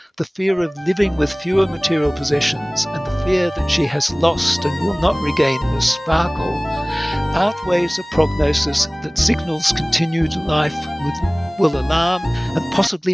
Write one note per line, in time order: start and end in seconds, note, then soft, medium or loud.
0.48 0.62 D#5 medium
0.48 0.50 F5 soft
0.65 0.70 D5 medium
0.77 1.02 G5 medium
1.00 1.22 C2 medium
1.00 1.23 C2 medium
1.00 1.22 C3 medium
1.00 1.22 D#3 medium
1.00 1.22 C4 medium
1.00 1.23 D4 medium
1.00 1.23 G4 medium
1.00 2.05 G5 medium
1.04 1.09 D#5 medium
1.17 1.27 D5 medium
1.29 1.40 D5 medium
1.52 1.74 G1 medium
1.52 1.74 G2 medium
1.52 1.74 D#3 soft
1.52 1.74 C4 soft
1.52 1.74 D4 soft
1.52 1.74 G4 medium
1.52 1.61 D#5 medium
1.67 1.73 C5 medium
1.81 2.16 D5 medium
2.04 2.26 D2 medium
2.04 2.26 D3 medium
2.04 2.26 A3 soft
2.04 2.26 C4 soft
2.04 2.26 F#4 medium
2.04 2.57 F#5 medium
2.20 2.25 E5 medium
2.29 3.03 A1 medium
2.29 3.04 A1 medium
2.29 3.04 A2 medium
2.29 3.03 D3 medium
2.29 3.03 A3 medium
2.29 3.04 C4 soft
2.29 2.44 D5 medium
2.33 3.05 F#4 medium
2.55 2.70 F#5 medium
2.55 3.08 A5 medium
2.72 2.77 E5 medium
2.85 3.81 D5 medium
3.06 3.28 G1 medium
3.06 3.28 G2 medium
3.06 3.28 D3 medium
3.06 3.28 G3 medium
3.06 3.28 C4 medium
3.06 3.29 G4 medium
3.06 3.60 G5 medium
3.58 3.79 D2 medium
3.58 3.80 D2 medium
3.58 3.79 D3 medium
3.58 3.79 G3 soft
3.58 3.80 C4 medium
3.58 3.80 G4 medium
3.58 3.86 A#5 medium
3.84 4.09 G#5 medium
4.09 4.30 F2 medium
4.09 4.30 D3 medium
4.09 4.30 F3 medium
4.09 4.30 A#3 medium
4.09 4.30 F4 medium
4.09 5.07 A#5 medium
4.33 4.91 F2 medium
4.33 5.07 F2 medium
4.33 5.06 D3 medium
4.33 5.07 F3 medium
4.33 5.08 A#3 medium
4.37 5.08 F4 medium
4.58 4.60 D5 soft
4.62 4.73 C5 medium
4.76 4.81 A#4 medium
4.88 4.98 C2 soft
4.88 4.99 D#5 medium
4.93 4.99 C2 soft
4.98 5.03 C#2 soft
4.98 5.04 C#2 soft
5.04 5.10 D2 medium
5.04 5.11 D2 medium
5.11 5.32 D#2 medium
5.11 5.32 D#3 medium
5.11 5.32 G3 medium
5.11 5.32 A#3 medium
5.11 5.32 G4 medium
5.11 5.18 C5 medium
5.11 5.63 C6 medium
5.25 5.31 A#4 medium
5.38 5.60 A#4 medium
5.61 5.82 A#1 medium
5.61 5.83 A#1 medium
5.61 5.83 A#2 medium
5.61 5.82 D#3 medium
5.61 5.82 G3 medium
5.61 5.83 A#3 soft
5.61 5.83 G4 medium
5.61 5.75 C5 medium
5.61 6.11 A#5 medium
5.75 5.80 A#4 medium
5.87 6.25 C5 medium
6.11 6.32 D2 medium
6.11 6.33 D2 medium
6.11 6.33 D3 medium
6.11 6.33 A3 medium
6.11 6.33 C4 soft
6.11 6.33 F#4 medium
6.11 7.14 A5 medium
6.26 6.31 D5 medium
6.35 7.08 A1 medium
6.35 7.09 A1 medium
6.35 7.09 A2 medium
6.35 7.08 D3 medium
6.35 7.08 A3 medium
6.35 7.09 C4 medium
6.35 6.49 C5 medium
6.39 7.10 F#4 medium
6.64 6.75 E5 medium
6.76 6.81 D5 medium
6.88 7.86 A#4 medium
7.12 7.34 G1 medium
7.12 7.34 G2 medium
7.12 7.34 D3 medium
7.12 7.34 G3 medium
7.12 7.34 C4 soft
7.12 7.34 G4 medium
7.12 7.55 G5 medium
7.56 7.65 C6 soft
7.63 7.85 D2 medium
7.63 7.85 D3 medium
7.63 7.85 G3 soft
7.63 7.85 C4 soft
7.63 7.86 G4 medium
7.63 8.15 A#5 medium
8.14 8.36 G1 medium
8.14 8.36 G2 medium
8.14 8.36 D3 medium
8.14 8.36 G3 soft
8.14 8.36 B3 soft
8.14 8.36 G4 medium
8.14 8.92 B5 medium
8.38 9.14 D2 medium
8.38 8.40 D3 medium
8.38 9.14 D3 medium
8.38 9.14 G3 medium
8.38 9.15 B3 medium
8.43 9.16 G4 medium
8.67 8.73 F5 medium
8.79 8.85 D5 medium
8.92 9.16 G5 medium
9.18 9.40 D#2 medium
9.18 9.40 D#3 medium
9.18 9.40 G3 medium
9.18 9.40 A#3 medium
9.18 9.40 F4 medium
9.18 9.24 D#5 medium
9.18 10.17 G5 medium
9.32 9.44 D5 medium
9.69 9.91 A#1 medium
9.69 9.92 A#1 medium
9.69 9.92 A#2 medium
9.69 9.91 D#3 medium
9.69 9.91 G3 medium
9.69 9.92 A#3 soft
9.69 9.92 F4 medium
10.20 10.42 D#2 medium
10.20 10.43 D#2 medium
10.20 10.42 D#3 medium
10.20 10.42 G3 soft
10.20 10.42 C4 soft
10.20 10.42 G4 medium
10.20 11.19 G5 medium
10.44 11.19 D#2 medium
10.44 10.46 D#3 medium
10.44 11.19 D#3 medium
10.44 11.19 G3 medium
10.44 11.19 C4 medium
10.48 11.20 G4 medium
10.75 10.86 G5 medium
10.87 10.92 F5 medium
10.99 11.24 A#5 medium
11.22 11.44 F2 medium
11.22 11.44 C3 medium
11.22 11.44 F3 medium
11.22 11.44 G#3 medium
11.22 11.44 F4 medium
11.22 11.75 F5 medium
11.22 11.29 G#5 medium
11.37 11.48 G5 medium
11.72 11.94 C2 medium
11.72 11.94 C3 medium
11.72 11.94 F3 soft
11.72 11.94 G#3 soft
11.72 11.94 F4 medium
11.72 12.26 G#5 medium
12.23 12.45 A#1 medium
12.23 12.45 A#2 medium
12.23 12.45 D3 medium
12.23 12.45 F3 soft
12.23 12.45 A#3 soft
12.23 12.45 F4 medium
12.23 12.87 A#5 medium
12.46 12.87 F1 medium
12.46 12.87 F2 medium
12.46 12.87 D3 medium
12.46 12.87 F3 medium
12.46 12.87 A#3 medium
12.51 12.87 F4 medium
12.77 12.87 F5 medium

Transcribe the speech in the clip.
the fear of living with fewer material possessions, and the fear that she has lost and will not regain her sparkle outweighs a prognosis that signals continued life with, will alarm and possibly